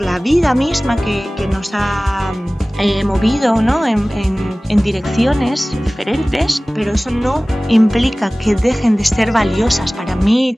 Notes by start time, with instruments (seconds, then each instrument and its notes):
Already playing: grand piano E3 F#3 A#3 C#4 F#4
0.02 fingered electric bass F#1, clean electric guitar C#4 E4 A#4, snare, closed hi-hat, shaker
0.16 muted clean electric guitar stroke, closed hi-hat
0.30 fingered electric bass F#1, muted clean electric guitar stroke, closed hi-hat, shaker
0.42 fingered electric bass A#1, grand piano C#4 A#4, muted clean electric guitar stroke, kick, snare, shaker
0.56 grand piano E4 C#5, muted clean electric guitar stroke, closed hi-hat, shaker
0.69 fingered electric bass F#1, clean electric guitar C#4 E4 A#4, grand piano E5, closed hi-hat
0.83 clean electric guitar C#4 E4 A#4, grand piano E4 C#5, closed hi-hat, shaker
0.97 fingered electric bass E1, grand piano E3 G3 B3 D4 G4, clean electric guitar D4 G4 B4, kick, closed hi-hat, shaker
1.11 muted clean electric guitar stroke, closed hi-hat, shaker
1.24 clean electric guitar D4 G4 B4, closed hi-hat
1.38 fingered electric bass E1, clean electric guitar D4 G4 C#5, closed hi-hat, shaker
1.52 kick, snare, shaker
1.66 muted clean electric guitar stroke, closed hi-hat, shaker
1.79 fingered electric bass E1, clean electric guitar D4 G4 B4, open hi-hat, shaker
1.92 muted clean electric guitar stroke, closed hi-hat, shaker
2.06 muted clean electric guitar stroke, kick, closed hi-hat, shaker
2.19 fingered electric bass F#1, clean electric guitar D4 G4 B4, snare, closed hi-hat, shaker
2.33 muted clean electric guitar stroke, closed hi-hat
2.47 fingered electric bass F#1, muted clean electric guitar stroke, closed hi-hat, shaker
2.60 fingered electric bass G1, muted clean electric guitar stroke, kick, snare, shaker
2.74 clean electric guitar D4 G4 B4, closed hi-hat, shaker
2.88 fingered electric bass G1, clean electric guitar D4 G4 B4, closed hi-hat
3.00 muted clean electric guitar stroke, closed hi-hat, shaker
3.14 fingered electric bass A1, grand piano E3 G3 A3 C#4 G4, clean electric guitar C#4 G4 A4, kick, closed hi-hat, shaker
3.28 closed hi-hat, shaker
3.42 muted clean electric guitar stroke, closed hi-hat
3.55 fingered electric bass A1, clean electric guitar C#4 G4 A4, closed hi-hat, shaker
3.69 clean electric guitar C#4 G4 A4, kick, snare, shaker
3.83 muted clean electric guitar stroke, closed hi-hat, shaker
3.96 fingered electric bass G1, muted clean electric guitar stroke, open hi-hat, shaker
4.10 clean electric guitar C#4 G4 A4, closed hi-hat, shaker
4.23 muted clean electric guitar stroke, kick, closed hi-hat, shaker
4.37 fingered electric bass A1, clean electric guitar C#4 G4 A4, snare, closed hi-hat, shaker
4.51 muted clean electric guitar stroke, closed hi-hat
4.64 fingered electric bass A1, muted clean electric guitar stroke, closed hi-hat, shaker
4.77 fingered electric bass C#2, muted clean electric guitar stroke, kick, snare, shaker
4.91 muted clean electric guitar stroke, closed hi-hat, shaker
5.03 fingered electric bass D2, grand piano D3 F#3 A3 C#4 F#4, clean electric guitar C#4 F#4 A4, closed hi-hat
5.18 clean electric guitar C#4 F#4 A4, closed hi-hat, shaker
5.32 clean electric guitar C#4 F#4 A4, kick, closed hi-hat, shaker
5.45 muted clean electric guitar stroke, closed hi-hat, shaker
5.58 clean electric guitar C#4 F#4 A4, closed hi-hat
5.72 fingered electric bass D2, clean electric guitar C#4 F#4 B4, closed hi-hat, shaker
5.86 kick, snare, shaker
6.00 muted clean electric guitar stroke, closed hi-hat, shaker
6.12 fingered electric bass D2, clean electric guitar C#4 F#4 A4, open hi-hat, shaker
6.27 muted clean electric guitar stroke, kick, closed hi-hat, shaker
6.40 fingered electric bass D3, clean electric guitar C#4 F#4 A4, kick, closed hi-hat, shaker
6.53 muted clean electric guitar stroke, snare, closed hi-hat, shaker
6.67 fingered electric bass D3, muted clean electric guitar stroke, closed hi-hat
6.80 fingered electric bass D2, clean electric guitar C#4 F#4 A4, closed hi-hat, shaker
6.93 muted clean electric guitar stroke, kick, snare, shaker
7.07 fingered electric bass E1, clean electric guitar C#4 F#4 A4, closed hi-hat, shaker
7.21 fingered electric bass F#1, clean electric guitar C#4 F#4 A4, open hi-hat
7.35 fingered electric bass E1, muted clean electric guitar stroke, closed hi-hat, shaker
7.47 fingered electric bass F#1, grand piano E3 F#3 A#3 C#4 F#4, clean electric guitar C#4 E4 A#4, kick, closed hi-hat, shaker
7.63 closed hi-hat, shaker
7.76 muted clean electric guitar stroke, closed hi-hat
7.90 fingered electric bass F#1, clean electric guitar C#4 E4 A#4, closed hi-hat, shaker
8.03 clean electric guitar C#4 E4 A#4, kick, snare, shaker
8.17 muted clean electric guitar stroke, closed hi-hat, shaker
8.30 fingered electric bass E1, muted clean electric guitar stroke, open hi-hat, shaker
8.44 clean electric guitar C#4 E4 A#4, closed hi-hat, shaker
8.57 muted clean electric guitar stroke, kick, closed hi-hat, shaker
8.71 fingered electric bass F#1, clean electric guitar C#4 E4 A#4, closed hi-hat, shaker
8.85 muted clean electric guitar stroke, closed hi-hat
8.99 fingered electric bass F#1, muted clean electric guitar stroke, closed hi-hat, shaker
9.12 fingered electric bass A#1, grand piano A#4 F#5, muted clean electric guitar stroke, kick, snare, shaker
9.25 grand piano E5, muted clean electric guitar stroke, closed hi-hat, shaker
9.39 fingered electric bass F#1, clean electric guitar C#4 E4 A#4, grand piano E4 C#5, closed hi-hat
9.53 grand piano C#4 A#4, clean electric guitar C#4 E4 A#4, closed hi-hat, shaker
9.65 fingered electric bass E1, grand piano E3 G3 B3 D4 G4, clean electric guitar D4 G4 B4, kick, closed hi-hat, shaker
9.80 muted clean electric guitar stroke, closed hi-hat, shaker
9.94 clean electric guitar D4 G4 B4, closed hi-hat
10.07 fingered electric bass E1, clean electric guitar D4 G4 C#5, closed hi-hat, shaker
10.21 kick, snare, shaker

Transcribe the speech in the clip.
la vida misma que, nos ha eh, movido ¿no? en direcciones diferentes, pero eso no implica que dejen de ser valiosas para mí.